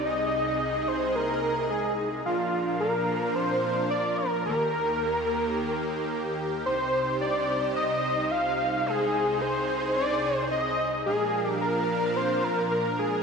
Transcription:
Already playing: C2 C3 D#4
0.05 G#4 D#5
0.88 C5
1.15 A#4
1.70 G#4
2.25 A#2 F3 D4 F4 A#4 F5
2.80 A#4
3.36 C5
3.91 D5
4.18 A#4
4.46 D#2 D#3 A#3 G4 A#4
6.66 C2 C3 D#4 C5
7.21 D5
7.76 D#5
8.31 F5
8.86 C3 G#4 C5
9.41 C5
9.96 D5
10.36 C5
10.51 D#5
11.06 A#2 F3 D4 G#4 A#4 F5
11.43 G4
11.61 A#4
12.16 C5
12.44 A#4
12.71 A#4
12.99 G#4

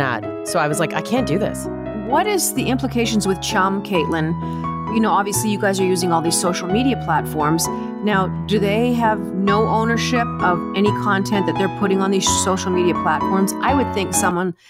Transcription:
Already playing: G#2 F#5
0.23 E4 G#4 E5
0.47 D#5
0.71 G#3 E4 G#4 E5
0.95 C#5
1.17 C2 D#5
1.64 D#4 F#4
1.86 E5
2.10 G#3 D#4 F#4 F#5
2.56 C#2
3.04 C#4 E4
3.25 G#5
3.50 G#3 C#4 E4 A5
3.95 E2 B5
4.42 B3 E4
4.64 C#6
4.87 G#3 B3 E4 B5
5.34 B2 A5
5.78 B3 E4 G#5
6.02 F#5
6.25 G#3 B3 E4 G#5
6.47 E5
6.69 D#2 F#5
7.18 B3 F#4
7.40 A5
7.65 A3 B3 F#4 B5
8.12 E2
8.56 B3 E4
9.03 G#3 B3 E4
9.47 E2 C#6
9.94 B3 E4
10.16 D#6
10.39 G#3 B3 E4 C#6
10.86 B2 B5
11.32 B3 E4 A5
11.56 G#5
11.81 G#3 B3 E4
12.27 F#2 B5
12.73 A3 D#4
12.95 C#6
13.21 F#3 A3 D#4 B5
13.68 F#2 A5
14.13 A3 D#4 G#5

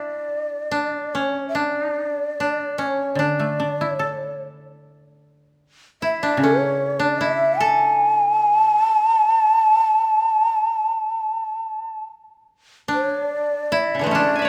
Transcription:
Already playing: D4 E4 D5
0.71 D4
1.14 C#4 C#5
1.48 E5
1.55 D4 D5
2.40 D4
2.78 C#4 D5
2.86 C#5
3.15 D3 D4
3.22 D5
3.39 A3
3.60 D4
3.81 E4
3.92 C#5
3.99 A4
6.02 E4 E5
6.22 D4 D5
6.37 C#3
6.43 C#4 C#5
6.99 D4 D5
7.19 E4 E5
7.60 A4 G#5
8.66 A5
12.88 D4
12.94 C#5
13.23 D5
13.72 E4
13.95 C#3
13.99 D3 E3
14.04 G#3 A3
14.11 C#4 D4
14.17 D5
14.36 E5 G#5
14.42 C#5 D5

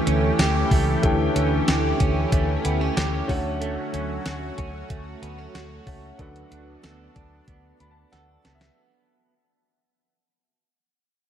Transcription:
Already playing: D3 E3 A3 C#4 E4 G4 A4 C#5 G5
0.07 D2 C#4, closed hi-hat
0.39 D2 G4, snare, closed hi-hat, tambourine
0.71 C#2 A3, kick, open hi-hat
1.02 D2 D3 E3 E4 G4 A4 C#5 G5, kick, closed hi-hat
1.36 D2 C#4, closed hi-hat
1.68 D2 G4, snare, closed hi-hat, tambourine
2.00 D2 C#4, kick, closed hi-hat
2.32 D2 A3, kick, closed hi-hat
2.65 D2 B3, closed hi-hat
2.81 C#4
2.97 D2 G4, snare, closed hi-hat, tambourine
3.28 D2 D3 F#3 A3 C#4 F#4 A4 C#5 F#5, kick, open hi-hat
3.61 A3, closed hi-hat
3.93 D2 C#4, closed hi-hat
4.26 D2 F#4, snare, closed hi-hat, tambourine
4.58 D2 C#4, kick, closed hi-hat
4.90 D2 A3, kick, closed hi-hat
5.22 D2 B3, closed hi-hat
5.38 C#4
5.55 D2 F#4, snare, closed hi-hat, tambourine
5.86 C#2 A3 C#4 F#4 A4 C#5 F#5, kick, open hi-hat
6.18 D2 D3 F#3 B3 D4 F#4 A4 B4 F#5, kick, closed hi-hat
6.36 closed hi-hat
6.51 D2 D4, closed hi-hat
6.83 D2 A4, snare, closed hi-hat, tambourine
7.16 D2 D4, kick, closed hi-hat
7.48 D2 B3, kick, closed hi-hat
7.80 D2 D4 B5, closed hi-hat
7.91 A5
8.12 D2 A4 F#5, snare, closed hi-hat
8.45 C#2 B3, snare, closed hi-hat
8.55 E5
8.61 snare, closed hi-hat

